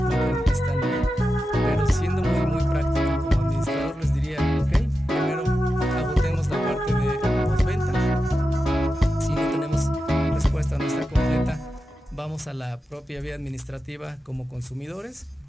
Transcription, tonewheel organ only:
0.00 0.15 F#4 loud
0.13 0.48 A#4 medium
0.50 1.21 B4 loud
1.20 1.92 G#4 medium
1.91 2.23 F#4 medium
2.26 3.64 E4 medium
5.11 6.21 F#4 medium
6.19 6.35 B4 loud
6.54 7.27 G#4 loud
7.26 7.60 F#4 medium
7.61 8.33 F#4 medium
8.32 10.41 E4 medium
11.17 11.50 B3 medium

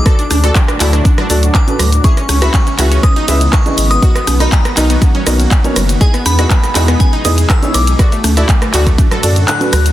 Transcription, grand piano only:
0.06 0.15 F#4 medium
0.06 0.15 A4 medium
0.06 0.15 D5 medium
0.44 0.52 F#4 medium
0.44 0.52 A4 medium
0.44 0.52 D5 medium
0.80 0.95 F#4 medium
0.80 0.95 A4 medium
0.80 0.95 D5 medium
1.30 1.39 F#4 medium
1.30 1.39 A4 medium
1.30 1.39 D5 loud
1.68 1.81 F#4 medium
1.68 1.81 A4 medium
1.68 1.81 B4 medium
2.04 2.13 C#4 medium
2.04 2.13 E4 medium
2.04 2.13 G#4 medium
2.04 2.13 B4 medium
2.04 2.13 E5 medium
2.42 2.50 C#4 medium
2.42 2.50 E4 medium
2.42 2.50 G#4 medium
2.42 2.50 B4 medium
2.42 2.50 E5 medium
2.79 2.93 C#4 medium
2.79 2.93 E4 medium
2.79 2.93 G#4 medium
2.79 2.93 B4 medium
2.79 2.93 E5 medium
3.28 3.37 C#4 medium
3.28 3.37 E4 medium
3.28 3.37 G#4 medium
3.28 3.37 B4 medium
3.28 3.37 E5 loud
3.66 3.80 C#4 medium
3.66 3.80 E4 medium
3.66 3.80 G#4 medium
3.66 3.80 B4 medium
3.66 3.80 D#5 medium
4.03 4.12 B3 medium
4.03 4.12 D#4 medium
4.03 4.12 F#4 medium
4.03 4.12 A#4 medium
4.03 4.12 D#5 medium
4.40 4.49 B3 medium
4.40 4.49 D#4 medium
4.40 4.49 F#4 medium
4.40 4.49 A#4 medium
4.40 4.49 D#5 loud
4.77 4.92 B3 medium
4.77 4.92 D#4 medium
4.77 4.92 F#4 medium
4.77 4.92 A#4 medium
4.77 4.92 D#5 medium
5.26 5.36 B3 medium
5.26 5.36 D#4 medium
5.26 5.36 F#4 medium
5.26 5.36 A#4 medium
5.26 5.36 D#5 loud
5.64 5.78 B3 medium
5.64 5.78 D#4 medium
5.64 5.78 F#4 medium
5.64 5.78 A#4 medium
5.64 5.78 C#5 medium
6.01 6.10 B3 medium
6.01 6.10 D#4 medium
6.01 6.10 E4 medium
6.01 6.10 G#4 medium
6.01 6.10 D#5 medium
6.39 6.47 B3 medium
6.39 6.47 D#4 medium
6.39 6.47 E4 medium
6.39 6.47 G#4 medium
6.39 6.47 D#5 medium
6.75 6.90 B3 medium
6.75 6.90 D#4 medium
6.75 6.90 E4 medium
6.75 6.90 G#4 medium
6.75 6.90 D#5 medium
7.25 7.34 B3 medium
7.25 7.34 D#4 medium
7.25 7.34 E4 medium
7.25 7.34 G#4 medium
7.25 7.34 D#5 loud
7.63 7.76 B3 medium
7.63 7.76 D#4 medium
7.63 7.76 E4 medium
7.63 7.76 G#4 medium
7.63 7.76 C#5 medium
7.99 8.08 F#4 medium
7.99 8.08 A4 medium
7.99 8.08 D5 medium
8.37 8.45 F#4 medium
8.37 8.45 A4 medium
8.37 8.45 D5 loud
8.74 8.88 F#4 medium
8.74 8.88 A4 medium
8.74 8.88 D5 medium
9.23 9.32 F#4 medium
9.23 9.32 A4 medium
9.23 9.32 D5 loud
9.61 9.75 F#4 medium
9.61 9.75 A4 medium
9.61 9.75 B4 medium

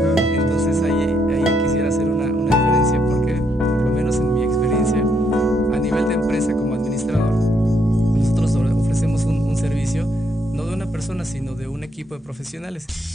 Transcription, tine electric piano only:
0.00 2.45 E2 medium
0.00 2.45 E3 medium
0.00 0.37 G#3 loud
0.00 0.38 D4 medium
0.00 0.38 E4 medium
0.00 0.38 B4 loud
0.37 0.79 G#3 medium
0.37 0.79 D4 medium
0.37 0.80 E4 medium
0.37 0.80 B4 medium
0.88 1.31 G#3 medium
0.88 1.32 D4 medium
0.88 1.32 E4 medium
0.88 1.32 B4 medium
1.41 2.27 G#3 medium
1.41 2.27 D4 medium
1.41 2.27 E4 medium
1.41 2.28 B4 medium
2.50 7.12 B1 medium
2.50 7.12 B2 medium
2.50 3.37 A3 medium
2.50 3.37 D4 medium
2.50 3.38 F#4 medium
2.50 3.38 B4 medium
3.59 4.50 A3 medium
3.59 4.50 D4 medium
3.59 4.50 F#4 medium
3.59 4.50 B4 medium
4.72 5.20 G#3 medium
4.72 5.20 A3 medium
4.72 5.19 D4 medium
4.72 5.20 F#4 medium
5.31 5.79 A3 medium
5.31 5.79 D4 medium
5.31 5.80 F#4 medium
5.31 5.80 B4 medium
5.91 6.90 A3 medium
5.91 6.90 D4 medium
5.91 6.90 F#4 medium
5.91 6.90 B4 medium
7.15 11.85 A1 medium
7.15 11.82 A3 medium
7.15 11.83 E4 medium
7.15 11.86 F#4 medium
7.20 11.87 C#5 medium

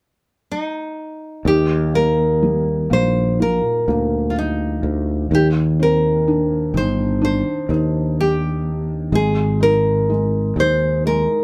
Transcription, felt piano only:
1.46 5.28 D#4 medium
1.94 2.89 A#3 soft
2.42 4.31 G3 soft
2.90 3.87 A#3 soft
3.40 5.28 A#2 soft
3.88 5.28 A#3 soft
5.32 9.10 D#3 medium
5.80 7.66 C4 soft
6.28 7.20 D4 soft
6.74 7.69 D#4 soft
7.21 9.09 D4 medium
7.70 9.10 D#4 soft
9.13 10.08 G#3 medium
9.60 10.55 D#4 soft
10.10 11.04 G#3 soft
10.57 11.43 D#4 soft
11.06 11.43 G#3 medium

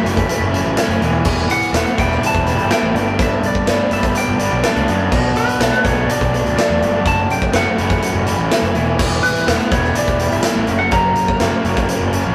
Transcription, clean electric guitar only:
0.00 0.74 E5 medium
1.51 1.99 F#5 loud
1.99 2.24 G5 loud
2.27 2.72 A5 loud
2.72 3.21 G5 medium
3.22 3.45 E5 loud
3.46 3.90 D5 loud
3.93 4.17 E5 medium
4.18 4.85 G5 medium
5.37 5.84 B4 medium
5.85 6.10 C#5 medium
6.10 6.55 D5 loud
6.58 7.07 D5 medium
7.07 7.29 A5 loud
7.31 7.53 G5 loud
7.55 8.47 F#5 medium
9.23 9.73 B4 medium
9.72 9.94 C#5 medium
9.98 10.30 D5 loud
10.33 10.82 E5 medium
10.79 10.91 F#5 medium
10.93 12.33 A#5 medium

